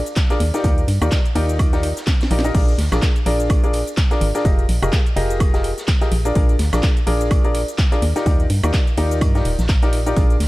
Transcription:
0.06 closed hi-hat, shaker
0.16 kick, snare, clap, closed hi-hat, ride, shaker
0.30 D4 F4 G#4 A#4 D5, snare, closed hi-hat, shaker
0.40 D#2, closed hi-hat, open hi-hat, ride
0.54 D#4 F4 G4 A#4 D5, snare, closed hi-hat, shaker
0.64 D#2 D#4 F4 G4 A#4 D5, kick, closed hi-hat, ride, shaker
0.78 closed hi-hat, shaker
0.88 G2, closed hi-hat, open hi-hat, ride
1.01 D#2 D#4 F4 G4 A#4 D5, closed hi-hat, high woodblock, shaker
1.11 kick, snare, clap, closed hi-hat, ride, shaker
1.26 closed hi-hat, shaker
1.35 D#2 D#4 F4 G4 A#4 D5, closed hi-hat, open hi-hat, ride
1.49 closed hi-hat, shaker
1.59 kick, closed hi-hat, ride, high woodblock, shaker
1.73 D#4 F4 G4 A#4 D5, snare, closed hi-hat, shaker
1.83 closed hi-hat, open hi-hat, ride
1.97 snare, closed hi-hat, shaker
2.07 kick, snare, clap, closed hi-hat, ride, shaker
2.21 snare, closed hi-hat, shaker
2.23 snare
2.31 A#1 D#4 F4 G4 A#4 D5, closed hi-hat, open hi-hat, ride
2.39 snare
2.44 D#4 F4 G4 A#4 D#5, closed hi-hat, shaker
2.54 A#1 D4 F4 G#4 A#4 D5, kick, closed hi-hat, crash, ride, shaker
2.68 closed hi-hat, shaker
2.78 D2, snare, closed hi-hat, open hi-hat, ride
2.92 A#1 D4 F4 G#4 A#4 D5, snare, closed hi-hat, high woodblock, shaker
3.02 kick, snare, clap, closed hi-hat, ride, shaker
3.16 closed hi-hat, shaker
3.26 A#1 D4 F4 G#4 A#4 D5, closed hi-hat, open hi-hat, ride
3.40 closed hi-hat, shaker
3.50 kick, closed hi-hat, ride, high woodblock, shaker
3.63 D4 F4 G#4 A#4 D5, closed hi-hat, shaker
3.73 closed hi-hat, open hi-hat, ride
3.87 closed hi-hat, shaker
3.97 kick, snare, clap, closed hi-hat, ride, shaker
4.11 D4 F4 G#4 A#4 D5, snare, closed hi-hat, shaker
4.21 G#1, closed hi-hat, open hi-hat, ride
4.35 D4 F4 G#4 A#4 D5, snare, closed hi-hat, shaker
4.45 F1 F4 G4 G#4 A#4 D#5, kick, closed hi-hat, ride, shaker
4.59 closed hi-hat, shaker
4.69 A#1, closed hi-hat, open hi-hat, ride
4.82 F1 F4 G4 G#4 A#4 D#5, closed hi-hat, high woodblock, shaker
4.92 kick, snare, clap, closed hi-hat, ride, shaker
5.06 closed hi-hat, shaker
5.16 F1 F4 G4 G#4 A#4 D#5, closed hi-hat, open hi-hat, ride
5.30 closed hi-hat, shaker
5.40 kick, closed hi-hat, ride, high woodblock, shaker
5.54 F4 G4 G#4 A#4 D#5, snare, closed hi-hat, shaker
5.64 closed hi-hat, open hi-hat, ride
5.78 snare, closed hi-hat, shaker
5.87 kick, snare, clap, closed hi-hat, ride, shaker
6.01 F4 G4 G#4 A#4 D#5, snare, closed hi-hat, shaker
6.12 A#1, closed hi-hat, open hi-hat, ride
6.25 D4 F4 G#4 A#4 D5, closed hi-hat, shaker
6.35 A#1 D4 F4 G#4 A#4 D5, kick, closed hi-hat, ride, shaker
6.49 closed hi-hat, shaker
6.59 D2, snare, closed hi-hat, open hi-hat, ride
6.73 A#1 D4 F4 G#4 A#4 D5, snare, closed hi-hat, high woodblock, shaker
6.83 kick, snare, clap, closed hi-hat, ride, shaker
6.97 closed hi-hat, shaker
7.07 A#1 D4 F4 G#4 A#4 D5, closed hi-hat, open hi-hat, ride
7.21 closed hi-hat, shaker
7.31 kick, closed hi-hat, ride, high woodblock, shaker
7.44 D4 F4 G#4 A#4 D5, closed hi-hat, shaker
7.55 closed hi-hat, open hi-hat, ride
7.68 closed hi-hat, shaker
7.78 kick, snare, clap, closed hi-hat, ride, shaker
7.92 D4 F4 G#4 A#4 D5, snare, closed hi-hat, shaker
8.02 D#2, closed hi-hat, open hi-hat, ride
8.16 D#4 F4 G4 A#4 D5, snare, closed hi-hat, shaker
8.26 D#2 D#4 F4 G4 A#4 D5, kick, closed hi-hat, ride, shaker
8.40 closed hi-hat, shaker
8.50 G2, closed hi-hat, open hi-hat, ride
8.64 D#2 D#4 F4 G4 A#4 D5, closed hi-hat, high woodblock, shaker
8.73 kick, snare, clap, closed hi-hat, ride, shaker
8.87 closed hi-hat, shaker
8.97 D#2 D#4 F4 G4 A#4 D5, closed hi-hat, open hi-hat, ride
9.11 closed hi-hat, shaker
9.21 G2, kick, closed hi-hat, ride, high woodblock, shaker
9.35 D#4 F4 G4 A#4 D5, snare, closed hi-hat, shaker
9.45 D#1, closed hi-hat, open hi-hat, ride
9.59 A#1, snare, closed hi-hat, shaker
9.69 kick, snare, clap, closed hi-hat, ride, shaker
9.83 D#4 F4 G4 A#4 D5, snare, closed hi-hat, shaker
9.93 closed hi-hat, open hi-hat, ride
10.06 D#4 F4 G4 A#4 D5, closed hi-hat, shaker
10.16 A#1 D4 G#4 A#4 D5, kick, closed hi-hat, ride, shaker
10.30 closed hi-hat, shaker
10.40 D2, snare, closed hi-hat, open hi-hat, ride

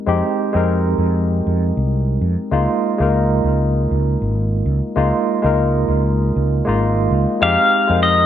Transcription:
Already playing: G#3 C4 D#4 A#4
0.06 F2 G#3 C4 D#4 G4
0.53 F2 G#3 C4 D#4 A#4
0.98 F2
1.47 F2
1.77 C2
2.21 F2
2.51 C#2 G#3 A#3 D#4 F4
2.98 C#2 G#3 A#3 D#4 A#4
3.44 C#2
3.91 C#2
4.22 G#1
4.66 C#2
4.96 C#2 G#3 A#3 D#4 F4
5.42 C#2 G#3 A#3 D#4
5.46 A#4
5.88 C#2
6.36 C#2
6.65 G#1 G#3 A#3 D#4 F4
7.11 C#2
7.41 F2 G#3 C4 D#4 G4 F5
7.88 F2 G#3 C4 D#4 A#4
8.03 D#5

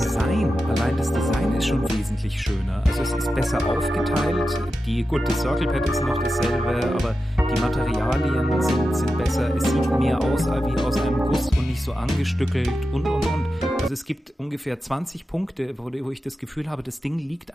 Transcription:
Already playing: A#1
0.02 A#3 C#4 G4, ride
0.19 D#2 D#3 C#4 G4 C5, kick, ride
0.59 ride
0.76 snare, hi-hat pedal, ride
1.14 D#3 C#4 G4 C5
1.33 A#1, kick, ride
1.88 G#1, snare, hi-hat pedal, ride
2.46 A#1, kick, snare, ride
2.86 D4 F4 A#4, kick, crash
3.03 hi-hat pedal
3.42 C#5, ride
3.60 F1 F4 G#4 D5, kick, ride
3.99 G#3 D4
4.16 snare, hi-hat pedal, ride
4.55 G#4, ride
4.73 A#1, kick, ride
5.14 D4 F4 A#4
5.30 snare, hi-hat pedal, ride
5.70 C#5
5.86 F1 F4 G#4 D5, kick, ride
6.25 ride
6.42 snare, hi-hat pedal, ride
6.81 F1 F#3 C4 F4 G#4, ride
6.99 G#1, kick, snare, ride
7.38 D#4 F#4 A#4, kick
7.56 snare, hi-hat pedal, ride
7.94 C5, ride
8.12 D#2 D#4 F#4 A#4, kick, ride
8.51 F#3 C4
8.68 G#4, snare, hi-hat pedal, ride
9.08 G#4, ride
9.25 D#2 C4 C#4 A4, kick, ride
9.63 D#3 A#3 C#4 G4 C5, snare, ride
9.82 hi-hat pedal
10.20 C2 G#3 D4 G4, ride
10.24 A#4
10.37 A#1 C4 D4, high tom
10.42 G#4
10.77 snare
10.95 G#3 D4 G4, snare, hi-hat pedal
11.33 snare
11.52 D#2, kick, crash
11.70 C#2
11.89 A#1
12.08 F2, kick, snare, hi-hat pedal, ride
12.47 ride
12.65 C#2 G4, kick, ride
13.05 G#4
13.22 E2 A#4, kick, snare, hi-hat pedal, ride
13.60 E2 A#3 C4 C#4 F4 G4 C5, ride
13.79 D#2, kick, ride
13.83 C#5

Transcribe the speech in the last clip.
Das Design, allein das Design ist schon wesentlich schöner. Also es ist besser aufgeteilt. Die, gut, das Circle Pad ist noch dasselbe, aber die Materialien sind, sind besser. Es sieht mehr aus wie aus einem Guss und nicht so angestückelt und, und, und. Also es gibt ungefähr 20 Punkte, wo, wo ich das Gefühl habe, das Ding liegt